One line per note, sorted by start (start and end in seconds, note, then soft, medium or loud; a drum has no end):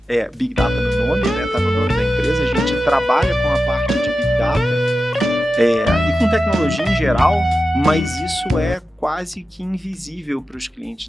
0.57 1.44 B1 medium
0.57 0.78 B3 medium
0.57 0.78 D4 medium
0.57 0.78 A4 medium
0.57 1.26 B4 medium
0.57 0.79 C#5 medium
0.57 kick loud
0.57 closed hi-hat medium
0.92 closed hi-hat medium
1.23 1.44 B3 medium
1.23 1.45 D4 medium
1.23 1.90 A4 medium
1.23 1.45 A4 medium
1.23 1.45 C#5 medium
1.23 snare loud
1.23 closed hi-hat medium
1.57 1.86 F#2 medium
1.57 closed hi-hat medium
1.74 1.95 D4 soft
1.74 1.94 A4 soft
1.74 1.94 C#5 soft
1.90 3.04 B1 loud
1.90 2.52 B4 medium
1.90 kick medium
1.90 closed hi-hat medium
2.24 closed hi-hat medium
2.55 2.76 B3 medium
2.55 2.77 D4 medium
2.55 2.77 A4 medium
2.55 3.24 B4 medium
2.55 2.77 C#5 medium
2.55 snare loud
2.55 closed hi-hat medium
2.90 closed hi-hat medium
3.22 3.94 B1 medium
3.22 3.85 D5 medium
3.22 kick loud
3.22 closed hi-hat medium
3.55 closed hi-hat medium
3.88 4.09 B3 medium
3.88 4.09 D4 medium
3.88 4.09 A4 medium
3.88 4.09 C#5 medium
3.88 4.57 D5 medium
3.88 snare medium
3.88 closed hi-hat medium
4.07 muted fingered electric bass stroke soft
4.22 4.51 B1 medium
4.22 closed hi-hat soft
4.39 4.59 D4 soft
4.39 4.58 A4 soft
4.39 4.58 C#5 medium
4.55 5.69 B2 medium
4.55 5.15 B4 medium
4.55 kick medium
4.55 closed hi-hat medium
4.88 closed hi-hat medium
5.15 5.21 C#5 medium
5.20 5.41 B3 medium
5.20 5.41 D4 medium
5.20 5.41 A4 medium
5.20 5.41 C#5 medium
5.20 5.87 D5 medium
5.20 snare loud
5.20 closed hi-hat medium
5.54 closed hi-hat soft
5.87 6.72 E2 medium
5.87 6.07 E3 medium
5.87 6.07 G3 medium
5.87 6.07 D4 medium
5.87 6.07 F#4 medium
5.87 6.79 E5 loud
5.87 kick loud
5.87 closed hi-hat medium
6.20 closed hi-hat medium
6.53 6.73 E3 medium
6.53 6.73 G3 medium
6.53 6.73 D4 medium
6.53 6.73 F#4 medium
6.53 snare loud
6.53 closed hi-hat medium
6.79 6.86 D#5 medium
6.85 7.15 B1 medium
6.85 6.96 E5 medium
6.85 closed hi-hat soft
7.02 7.23 G3 soft
7.02 7.22 D4 soft
7.02 7.22 F#4 medium
7.18 8.32 E2 medium
7.18 8.48 F#5 loud
7.18 kick medium
7.18 closed hi-hat medium
7.51 closed hi-hat medium
7.84 8.05 E3 medium
7.84 8.05 G3 medium
7.84 8.05 D4 medium
7.84 8.05 F#4 medium
7.84 snare loud
7.84 closed hi-hat medium
8.17 closed hi-hat medium
8.50 8.74 B1 medium
8.50 8.71 B3 medium
8.50 8.71 D4 medium
8.50 8.71 A4 medium
8.50 8.71 C#5 medium
8.50 kick loud
8.50 closed hi-hat medium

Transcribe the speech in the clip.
é, Big Data no nome, né? Tá no nome da empresa. A gente trabalha com a parte de Big Data é, e com tecnologia em geral, mas isso é quase que invisível para os clientes